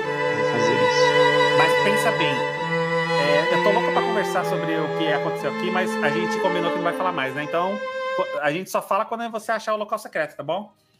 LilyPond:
<<
  \new Staff \with { instrumentName = "Violin" } { \time 3/4 \key a \minor \tempo 4 = 66 b''2. | b''4. g''8 gis''4 | a''2 r4 | }
  \new Staff \with { instrumentName = "Violin" } { \time 3/4 \key a \minor a''8 a''4 a''4 a''8 | r8 gis''8 a''8 a''8 d''8 d''8 | c''8 c''4 c''4 c''8 | }
  \new Staff \with { instrumentName = "Cello" } { \time 3/4 \key a \minor b'2. | b'4. g'8 gis'4 | a'2 r4 | }
  \new Staff \with { instrumentName = "Viola" } { \clef bass \time 3/4 \key a \minor d4 d4 d4 | e4 f4 e4 | a4 d'8 c'8 c''4 | }
>>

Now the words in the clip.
Vou fazer isso. Mas pensa bem. É, eu tô louco para conversar sobre o que aconteceu aqui, mas a gente combinou que não vai falar mais, né? Então, a gente só fala quando você achar o local secreto, tá bom?